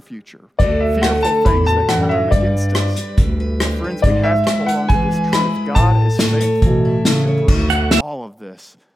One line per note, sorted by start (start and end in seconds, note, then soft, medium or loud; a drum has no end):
0.59 1.24 D2 medium
0.59 1.89 D3 medium
0.59 1.02 A3 medium
0.59 2.30 D4 medium
0.59 1.67 F#4 medium
0.59 0.81 D5 medium
0.59 kick medium
0.59 closed hi-hat soft
0.63 1.24 A4 medium
0.80 1.03 E5 medium
1.02 2.30 A3 medium
1.02 1.24 F#5 medium
1.02 cross-stick loud
1.02 closed hi-hat medium
1.23 2.32 A4 medium
1.23 1.43 A5 medium
1.23 closed hi-hat medium
1.45 1.82 E2 medium
1.45 2.32 A2 medium
1.45 1.68 B5 medium
1.45 kick medium
1.45 closed hi-hat medium
1.67 2.30 F#4 soft
1.67 1.87 A5 medium
1.88 2.26 F#2 medium
1.88 2.11 E3 medium
1.88 2.11 F#5 medium
1.88 cross-stick medium
1.88 closed hi-hat medium
2.09 2.32 F#3 medium
2.09 2.32 E5 medium
2.31 2.97 G2 medium
2.31 4.05 G3 medium
2.31 3.14 D5 medium
2.31 kick medium
2.31 closed hi-hat medium
2.75 3.60 D4 medium
2.75 cross-stick loud
2.75 closed hi-hat medium
2.96 3.39 B4 medium
2.96 closed hi-hat soft
3.18 3.83 D2 medium
3.18 4.04 D3 medium
3.18 kick medium
3.18 closed hi-hat soft
3.40 3.83 B4 medium
3.60 4.01 D4 soft
3.60 4.02 G4 medium
3.60 cross-stick medium
3.60 closed hi-hat soft
3.84 4.02 B4 medium
4.02 4.48 G#2 medium
4.02 4.88 G#3 medium
4.02 4.25 D5 medium
4.02 kick medium
4.02 closed hi-hat soft
4.23 4.69 E5 medium
4.47 5.32 E4 medium
4.47 cross-stick medium
4.47 closed hi-hat medium
4.66 5.11 B4 medium
4.66 4.90 F#5 medium
4.66 closed hi-hat medium
4.88 5.55 E3 medium
4.88 5.73 G#3 medium
4.88 5.29 G#5 medium
4.88 kick medium
4.88 closed hi-hat medium
5.13 5.55 B4 medium
5.32 5.74 E4 medium
5.32 5.74 G#4 soft
5.32 5.77 B5 medium
5.32 cross-stick loud
5.32 closed hi-hat medium
5.56 5.74 B4 medium
5.75 7.48 A2 medium
5.75 6.08 A2 medium
5.75 7.22 A5 medium
5.75 kick medium
5.75 closed hi-hat medium
6.19 6.56 A2 medium
6.19 7.04 A3 medium
6.19 snare loud
6.19 closed hi-hat medium
6.41 7.26 C#5 medium
6.41 closed hi-hat medium
6.62 6.99 B2 medium
6.62 7.46 E3 medium
6.62 kick medium
6.62 closed hi-hat medium
6.85 7.49 E4 soft
7.05 7.41 C#3 medium
7.05 7.46 A3 medium
7.05 7.46 C#4 soft
7.05 snare medium
7.05 closed hi-hat medium
7.27 7.46 C#5 medium
7.48 8.01 D2 medium
7.48 8.01 D3 medium
7.48 kick loud
7.48 crash medium
7.70 7.91 F#5 medium
7.70 closed hi-hat medium
7.91 8.01 A3 medium
7.91 8.01 E5 medium
7.91 snare loud
7.91 closed hi-hat medium